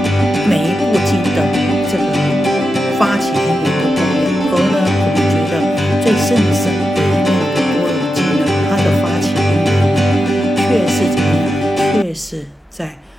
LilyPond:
\new Staff \with { instrumentName = "Steel-string acoustic guitar" } { \time 4/4 \key g \major \tempo 4 = 199 <g, d g b d' g'>8 <g b d' g'>8 <g, d g b d' g'>8 <g b d' g'>8 <g b d' g'>8 <g b d' g'>8 <g, d g b d' g'>8 <g b d' g'>8 | <g, d g b d' g'>8 <g b d' g'>8 <g, d g b d' g'>8 <g b d' g'>8 <g b d' g'>8 <g b d' g'>8 <g, d g b d' g'>8 <g b d' g'>8 | <c g c' e' g'>8 <c' e' g'>8 <c g c' e' g'>8 <c' e' g'>8 <g c' e' g'>8 <c' e' g'>8 <c g c' e' g'>8 <c' e' g'>8 | <d fis c' d' a'>8 <c' d' a'>8 <d fis c' d' a'>8 <c' d' a'>8 <fis c' d' a'>8 <c' d' a'>8 <d fis c' d' a'>8 <c' d' a'>8 |
<g, d g b d' g'>8 <g b d' g'>8 <g, d g b d' g'>8 <g b d' g'>8 <g b d' g'>8 <g b d' g'>8 <g, d g b d' g'>8 <g b d' g'>8 | <g, d g b d' g'>8 <g b d' g'>8 <g, d g b d' g'>8 <g b d' g'>8 <g b d' g'>8 <g b d' g'>8 <g, d g b d' g'>8 <g b d' g'>8 | <d fis c' d' a'>8 <c' d' a'>8 <d fis c' d' a'>8 <c' d' a'>8 <fis c' d' a'>8 <c' d' a'>8 <d fis c' d' a'>8 <c' d' a'>8 | <g, d g b d' g'>8 <g b d' g'>8 <g, d g b d' g'>8 <g b d' g'>8 <g b d' g'>8 <g b d' g'>8 <g, d g b d' g'>8 <g b d' g'>8 |
<g, d g b d' g'>8 <g b d' g'>8 <g, d g b d' g'>8 <g b d' g'>8 <g b d' g'>8 <g b d' g'>8 <g, d g b d' g'>8 <g b d' g'>8 | <g, d g b d' g'>8 <g b d' g'>8 <g, d g b d' g'>8 <g b d' g'>8 <g b d' g'>8 <g b d' g'>8 <g, d g b d' g'>8 <g b d' g'>8 | }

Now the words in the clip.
每一部经的这个发起因缘都不一样。而呢，我们觉得最甚深微妙的般若经呢，它的发起因缘呢，却是怎么样呢？却是在。